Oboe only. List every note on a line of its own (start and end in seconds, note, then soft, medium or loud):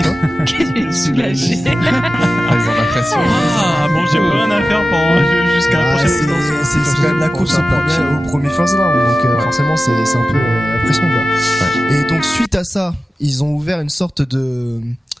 0.00 1.11 A4 medium
1.67 2.69 F4 medium
2.68 2.93 D5 medium
2.92 3.17 D#5 medium
3.16 3.41 C5 medium
3.39 3.62 D5 medium
3.62 4.60 C5 medium
4.59 6.04 A#4 medium
6.03 6.27 A4 medium
6.28 6.52 G4 medium
6.51 7.32 F4 medium
7.49 8.16 F4 medium
8.45 9.40 D5 medium
9.39 10.33 C5 medium
10.34 12.21 A4 medium
12.19 12.46 D#4 medium